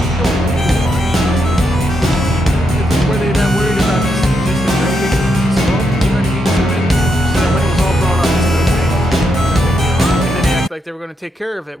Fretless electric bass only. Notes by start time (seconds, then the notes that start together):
0.04 E1
0.24 E1
0.50 E1
0.70 E1
0.94 E1
1.15 E1
1.58 E1
1.81 E1
2.02 E1
2.25 E1
2.47 E1
2.70 E1
2.91 C#2
3.35 C2
3.58 C2
3.80 C2
4.02 C2
4.24 C2
4.47 C2
4.69 C2
5.12 C2
5.35 C2
5.57 C2
5.79 C2
6.02 C2
6.24 C2
6.48 F#2
6.91 E1
7.14 E1
7.35 E1
7.58 E1
7.79 E1
8.03 E1
8.24 E1
8.68 E1
8.91 E1
9.12 E1
9.36 E1
9.56 E1
9.80 E1
10.02 B1
10.45 C2